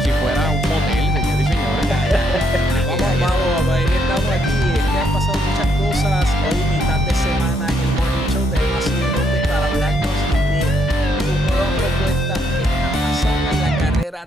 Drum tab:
HH |o-o-o-o-o-o-o-o-|o-o-o-o-o-o-o---|o-o-o-o-o-o-o-o-|o-o-o-o-o-o-o-o-|
SD |----o-------o---|----o-------o-o-|----oo------o---|----oo------o---|
T1 |----------------|----------------|----------------|----------------|
T2 |----------------|----------------|----------------|----------------|
FT |----------------|---------------o|----------------|----------------|
BD |o-----o---o---o-|------o---o-----|o-----o---o-----|o-----o---o-----|

HH |o-o-o-o-o-o-o-o-|o-o-o-o-o-o-----|
SD |----o-------o---|----o-------o---|
T1 |----------------|-------------o--|
T2 |----------------|--------------o-|
FT |----------------|---------------o|
BD |o-----o---o---o-|------o---o-----|